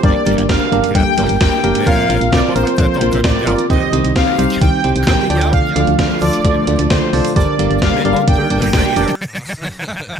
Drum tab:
HH |x-xxx-xxx-xxx-xx|x-xxx-xxx-xxx-xx|x-xxx-xxx-xxx-xx|x-xxx-xxx-xxx-ox|
SD |----o-------o---|----o-------o---|----o-------o---|----o-------o---|
BD |o---o---o---o---|o---o---o---o---|o---o---o---o---|o---o---o---o---|

HH |x-xxx-xxx-xxx-xx|
SD |----o-------o---|
BD |o---o---o---o---|